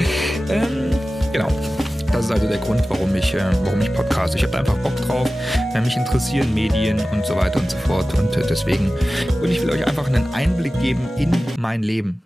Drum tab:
HH |xxxx--xxx-xx--ox|xxxx-xxxxxxx-xox|xxxx-xxxxxxx-xxx|x-xx-xxxxxxx-xxx|
SD |-o--o-------o---|-o--o-------o---|-o--o-------o---|----o-------o---|
BD |o-----o-o-o---o-|o--o--o-o-----o-|o-----o---o---o-|---o--o-o-----o-|

HH |x-xx--xx--------|
SD |-o--o---------oo|
BD |o-----o-o-------|